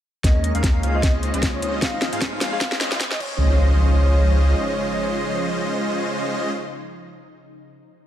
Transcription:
0.24 D#2 G#3 A#3 C#4 D#4 A#4 D#5, kick, snare, closed hi-hat, riser
0.35 C#4
0.44 D#4, closed hi-hat
0.55 D#2 G#3 C#4 D#4 G#4 A#4 F5, closed hi-hat
0.64 A#3, kick, snare, closed hi-hat
0.75 C#4
0.83 C#2 G#3 C#4 D#4 F4 C5 F5, closed hi-hat
0.94 G#4 D#5
1.03 F3, kick, snare, closed hi-hat
1.14 C#2 G#3 C#4 F4 C5 D#5
1.23 D#4, closed hi-hat
1.34 C#2 G#3 C#4 F4 C5 D#5, closed hi-hat
1.43 C4, kick, snare, closed hi-hat
1.54 C#4 C#5
1.62 C#2 G#3 C#4 D#4 F4 C5 D#5, closed hi-hat
1.73 F4
1.82 G#1 G#3 C4 D#4 F4 C5 D#5 F5, kick, snare, closed hi-hat
1.93 D#4
2.02 F4, snare, closed hi-hat
2.13 G#2 G#3 D#4 F4 G#4 C5 F5, closed hi-hat
2.21 C4, kick, snare, closed hi-hat
2.33 D#4
2.41 C#2 G#3 C#4 F4 C5 F5, snare, closed hi-hat
2.52 G#4 F5
2.61 kick, snare, closed hi-hat
2.72 C#2 G#3 C#4 F4 C5 D#5, snare
2.81 D#4, snare, closed hi-hat
2.92 C#2 G#3 C#4 F4 C5 D#5, snare, closed hi-hat
3.00 C4, kick, snare, closed hi-hat
3.11 C#4 D#5, snare
3.20 C#2 C#3 F3 G#3 C#4 D#4 F4 C5 C#5 D#5, kick, crash, impact

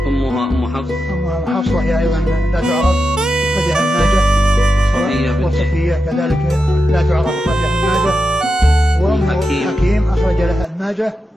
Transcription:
Already playing: G1 G2 F4 B4
0.30 B3
0.50 D2 G2
0.89 B4
1.09 G2
1.47 B3
1.66 G1 G2 B4
2.05 F4
2.26 G2 B4
2.62 B3 B4
2.82 D2 G2 C#5
3.17 F4 B4
3.42 G2
3.75 B3 D5
3.98 G1 G2 B4
4.37 F4
4.57 G2 B4
4.95 B3
5.13 D2 G2
5.53 B4
5.72 G2
6.11 B3
6.30 D2 D3 G4
6.50 A4
6.68 F#4
6.88 D3 A4
7.25 C4 A#4
7.46 A1 D3 C5
7.83 G4
7.94 A4
8.06 D3 D5
8.42 C4 F#5
8.62 D2 D3 A4
9.00 F#4
9.21 D3 G4
9.41 A4
9.60 C4
9.78 A1 D3
10.17 A4
10.38 E3

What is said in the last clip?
أمها أم حفص. أمها أم حفص وهي أيضا لا تعرف أخرجها ابن ماجه. وصفية بنت وصفية كذلك لا تعرف أخرجها ابن ماجه. وأم حكيم. حكيم, حكيم أخرج لها ابن ماجه